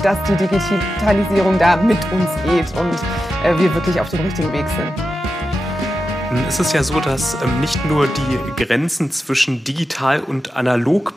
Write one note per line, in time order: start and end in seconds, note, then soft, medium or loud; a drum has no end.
0.00 0.22 D#3 medium
0.00 0.28 F#3 medium
0.00 0.28 A#3 medium
0.00 0.28 C#4 medium
0.00 0.28 D#4 medium
0.00 0.50 D#4 medium
0.00 0.51 D#4 medium
0.12 0.34 D#2 medium
0.12 shekere soft
0.24 0.42 D#3 medium
0.24 0.49 D#3 medium
0.24 0.42 G#3 medium
0.24 0.42 C#4 medium
0.24 0.43 F#4 medium
0.24 kick medium
0.24 closed hi-hat soft
0.24 shekere medium
0.40 snare soft
0.40 claves medium
0.40 shekere soft
0.53 0.65 G#1 medium
0.53 0.77 D#3 medium
0.53 0.69 F#3 medium
0.53 0.69 A#3 medium
0.53 0.69 C#4 medium
0.53 0.69 D#4 medium
0.53 1.04 F4 loud
0.53 1.06 F4 medium
0.53 closed hi-hat medium
0.53 high conga medium
0.53 shekere medium
0.69 high conga medium
0.69 shekere soft
0.79 0.98 D#3 medium
0.79 1.03 F#3 medium
0.79 1.05 F#3 medium
0.79 0.98 G#3 medium
0.79 1.03 A#3 medium
0.79 1.03 C#4 medium
0.79 0.98 C#4 medium
0.79 1.03 D#4 medium
0.79 0.98 F#4 medium
0.79 muted fingered electric bass stroke soft
0.79 kick medium
0.79 open hi-hat medium
0.79 high conga loud
0.79 low conga medium
0.79 claves medium
0.79 shekere medium
0.95 1.06 C#2 loud
0.95 closed hi-hat soft
0.95 shekere soft
1.07 1.41 F#1 loud
1.07 1.25 D#3 medium
1.07 1.32 F#3 medium
1.07 1.25 A#3 medium
1.07 1.25 C#4 medium
1.07 2.16 D#4 loud
1.07 2.16 D#4 medium
1.07 1.25 G#4 medium
1.07 kick loud
1.07 closed hi-hat medium
1.07 shekere loud
1.24 1.76 G#3 medium
1.24 1.76 A#3 medium
1.24 1.76 C#4 medium
1.24 1.76 D#4 loud
1.24 high conga medium
1.24 claves medium
1.24 shekere soft
1.34 1.53 D#3 medium
1.34 1.60 G#3 medium
1.34 1.53 A#3 medium
1.34 1.53 C#4 medium
1.34 1.54 G#4 medium
1.34 snare medium
1.34 closed hi-hat medium
1.34 high conga loud
1.34 shekere medium
1.51 1.83 F#1 medium
1.51 snare soft
1.51 shekere soft
1.63 1.88 F3 medium
1.63 closed hi-hat medium
1.63 claves medium
1.63 shekere medium
1.80 shekere soft
1.90 2.14 F#1 medium
1.90 2.05 D#3 medium
1.90 2.06 A#3 medium
1.90 2.04 C#4 medium
1.90 2.04 G#4 medium
1.90 open hi-hat medium
1.90 high conga medium
1.90 low conga medium
1.90 shekere medium
2.05 2.17 F3 medium
2.05 2.22 C#4 soft
2.05 2.22 G#4 medium
2.05 shekere soft
2.18 2.43 D#3 medium
2.18 2.50 G#3 medium
2.18 2.50 A#3 medium
2.18 2.50 C#4 medium
2.18 2.45 D#4 loud
2.18 2.50 D#4 medium
2.18 2.47 D#4 medium
2.18 closed hi-hat medium
2.18 claves medium
2.18 shekere medium
2.36 2.45 C#2 medium
2.36 snare soft
2.36 shekere soft
2.47 2.64 D#3 medium
2.47 2.71 F#3 medium
2.47 2.65 C#4 medium
2.47 2.60 F#4 loud
2.47 2.60 F#4 medium
2.47 2.65 G#4 medium
2.47 muted clean electric guitar stroke medium
2.47 kick medium
2.47 snare soft
2.47 closed hi-hat medium
2.47 high conga medium
2.47 shekere medium
2.62 2.83 F#1 medium
2.62 kick medium
2.62 snare soft
2.62 closed hi-hat medium
2.62 claves medium
2.62 shekere soft
2.74 2.91 G#3 medium
2.74 2.91 A#3 medium
2.74 3.27 A#3 medium
2.74 2.91 C#4 medium
2.74 2.91 D#4 medium
2.74 muted clean electric guitar stroke medium
2.74 closed hi-hat medium
2.74 low conga medium
2.74 shekere loud
2.90 snare medium
2.90 low conga medium
2.90 shekere soft
3.02 3.25 F#1 medium
3.02 3.27 F#3 medium
3.02 3.26 G#3 medium
3.02 3.26 A#3 medium
3.02 3.20 A#3 medium
3.02 3.26 C#4 medium
3.02 3.20 C#4 medium
3.02 3.26 D#4 medium
3.02 3.21 G#4 medium
3.02 muted clean electric guitar stroke medium
3.02 kick medium
3.02 closed hi-hat medium
3.02 low conga loud
3.02 claves medium
3.02 shekere medium
3.17 kick medium
3.17 closed hi-hat medium
3.17 low conga medium
3.17 shekere soft
3.29 3.52 G#1 loud
3.29 3.47 D#3 medium
3.29 3.47 G#3 medium
3.29 3.48 C#4 medium
3.29 4.11 C#4 medium
3.29 4.12 C#4 medium
3.29 3.48 F#4 medium
3.29 muted clean electric guitar stroke medium
3.29 kick medium
3.29 closed hi-hat medium
3.29 shekere loud
3.44 3.97 F#3 medium
3.44 3.98 A#3 medium
3.44 3.98 C#4 medium
3.44 3.98 D#4 medium
3.44 high conga medium
3.44 claves medium
3.44 shekere soft
3.58 3.75 D#3 medium
3.58 3.76 G#3 medium
3.58 3.83 G#3 medium
3.58 3.76 C#4 medium
3.58 3.76 F#4 medium
3.58 snare medium
3.58 closed hi-hat medium
3.58 high conga medium
3.58 shekere medium
3.72 4.04 G#1 medium
3.72 snare soft
3.72 closed hi-hat medium
3.72 low conga medium
3.72 shekere soft
3.86 4.03 D#3 soft
3.86 4.10 F3 medium
3.86 4.03 G#3 medium
3.86 4.04 F#4 medium
3.86 closed hi-hat medium
3.86 claves medium
3.86 shekere loud
4.02 shekere soft
4.13 4.46 G#1 medium
4.13 4.28 D#3 medium
4.13 4.27 D#3 medium
4.13 4.29 G#3 medium
4.13 4.28 C#4 medium
4.13 4.28 F#4 medium
4.13 closed hi-hat medium
4.13 high conga medium
4.13 low conga medium
4.13 shekere medium
4.28 4.40 F3 medium
4.28 4.45 G#3 soft
4.28 4.45 C#4 soft
4.28 4.45 F#4 medium
4.28 shekere soft
4.41 4.66 D#3 medium
4.41 4.72 F#3 medium
4.41 4.72 A#3 medium
4.41 4.72 C#4 medium
4.41 4.73 D#4 medium
4.41 4.94 D#4 medium
4.41 closed hi-hat medium
4.41 claves medium
4.41 shekere medium
4.57 4.78 D#2 medium
4.57 shekere soft
4.69 4.87 D#3 medium
4.69 4.94 F#3 medium
4.69 4.87 G#3 medium
4.69 4.87 C#4 medium
4.69 4.87 F#4 medium
4.69 kick medium
4.69 closed hi-hat medium
4.69 shekere medium
4.85 claves medium
4.85 shekere soft
4.96 5.09 G#1 medium
4.96 5.22 D#3 medium
4.96 5.14 F#3 medium
4.96 5.14 A#3 medium
4.96 5.14 C#4 medium
4.96 5.14 D#4 medium
4.96 5.49 F4 loud
4.96 5.50 F4 medium
4.96 closed hi-hat medium
4.96 high conga medium
4.96 shekere medium
5.13 shekere soft
5.24 5.42 D#3 medium
5.24 5.48 F#3 medium
5.24 5.43 G#3 medium
5.24 5.48 A#3 medium
5.24 5.48 C#4 medium
5.24 5.43 C#4 medium
5.24 5.49 D#4 medium
5.24 5.43 F#4 medium
5.24 muted fingered electric bass stroke soft
5.24 muted clean electric guitar stroke medium
5.24 kick medium
5.24 open hi-hat medium
5.24 high conga loud
5.24 low conga medium
5.24 claves medium
5.24 shekere medium
5.40 5.51 C#2 medium
5.40 closed hi-hat medium
5.40 shekere soft
5.53 5.86 F#1 loud
5.53 5.70 D#3 medium
5.53 5.77 F#3 medium
5.53 5.70 A#3 medium
5.53 5.70 C#4 medium
5.53 6.60 D#4 medium
5.53 6.61 D#4 loud
5.53 5.71 G#4 medium
5.53 kick loud
5.53 closed hi-hat medium
5.53 shekere loud
5.67 6.21 G#3 medium
5.67 6.21 A#3 medium
5.67 6.21 C#4 medium
5.67 6.21 D#4 medium
5.67 high conga medium
5.67 claves medium
5.67 shekere soft
5.79 5.98 D#3 medium
5.79 6.05 G#3 medium
5.79 5.98 A#3 medium
5.79 5.99 C#4 medium
5.79 5.99 G#4 medium
5.79 snare medium
5.79 closed hi-hat soft
5.79 high conga loud
5.79 shekere medium
5.94 6.27 F#1 medium
5.94 low conga medium
5.94 shekere soft
6.08 6.26 D#3 medium
6.08 6.32 G#3 medium
6.08 6.26 A#3 medium
6.08 6.26 C#4 medium
6.08 6.26 G#4 medium
6.08 closed hi-hat medium
6.08 claves medium
6.08 shekere medium
6.22 high conga medium
6.22 shekere soft
6.35 6.58 F#1 medium
6.35 6.51 D#3 medium
6.35 6.49 D#3 medium
6.35 6.50 A#3 medium
6.35 6.49 C#4 medium
6.35 6.49 G#4 medium
6.35 snare soft
6.35 closed hi-hat medium
6.35 high conga medium
6.35 low conga medium
6.35 shekere medium
6.50 6.62 F3 medium
6.50 6.67 A#3 soft
6.50 6.67 C#4 soft
6.50 6.66 G#4 medium
6.50 snare soft
6.50 shekere soft
6.63 6.89 D#3 medium
6.63 6.94 G#3 medium
6.63 6.94 A#3 medium
6.63 6.94 C#4 medium
6.63 6.94 D#4 medium
6.63 6.76 D#4 loud
6.63 6.78 D#4 medium
6.63 closed hi-hat medium
6.63 claves medium
6.63 shekere medium
6.79 6.89 C#2 medium
6.79 shekere soft
6.91 7.09 D#3 medium
6.91 7.16 F#3 medium
6.91 7.09 A#3 medium
6.91 7.09 C#4 medium
6.91 7.05 F#4 loud
6.91 7.06 F#4 medium
6.91 7.09 G#4 medium
6.91 kick medium
6.91 closed hi-hat medium
6.91 shekere medium
7.06 7.28 F#1 medium
7.06 snare soft
7.06 closed hi-hat medium
7.06 claves medium
7.06 shekere soft
7.18 7.44 D#3 medium
7.18 7.36 G#3 medium
7.18 7.36 A#3 medium
7.18 7.72 A#3 medium
7.18 7.35 C#4 medium
7.18 7.36 D#4 medium
7.18 closed hi-hat medium
7.18 high conga medium
7.18 shekere medium
7.34 high conga medium
7.34 shekere soft
7.46 7.69 F#1 medium
7.46 7.64 D#3 medium
7.46 7.71 F#3 medium
7.46 7.70 G#3 medium
7.46 7.64 A#3 medium
7.46 7.70 A#3 medium
7.46 7.65 C#4 medium
7.46 7.70 C#4 medium
7.46 7.71 D#4 medium
7.46 7.65 G#4 medium
7.46 kick medium
7.46 open hi-hat medium
7.46 high conga loud
7.46 low conga medium
7.46 claves medium
7.46 shekere medium
7.62 closed hi-hat medium
7.62 shekere soft
7.74 7.97 G#1 loud
7.74 7.92 D#3 medium
7.74 7.99 F#3 medium
7.74 7.92 G#3 medium
7.74 7.92 C#4 medium
7.74 8.56 C#4 medium
7.74 7.92 F#4 medium
7.74 kick loud
7.74 closed hi-hat medium
7.74 shekere medium
7.89 8.42 F#3 medium
7.89 8.42 A#3 medium
7.89 8.42 C#4 medium
7.89 8.42 D#4 loud
7.89 high conga medium
7.89 claves medium
7.89 shekere soft
8.02 8.20 D#3 medium
8.02 8.26 G#3 medium
8.02 8.20 G#3 medium
8.02 8.20 C#4 medium
8.02 8.20 F#4 medium
8.02 snare medium
8.02 closed hi-hat medium
8.02 high conga loud
8.02 shekere medium
8.16 8.48 G#1 medium
8.16 snare soft
8.16 closed hi-hat medium
8.16 shekere soft
8.30 closed hi-hat medium
8.30 claves medium
8.30 shekere medium
8.44 high conga medium
8.44 shekere soft
8.57 8.62 G#1 medium
8.57 8.62 D#3 medium
8.57 8.62 G#3 medium
8.57 8.62 C#4 medium
8.57 8.62 F#4 medium
8.57 closed hi-hat medium
8.57 high conga medium
8.57 low conga medium
8.57 shekere medium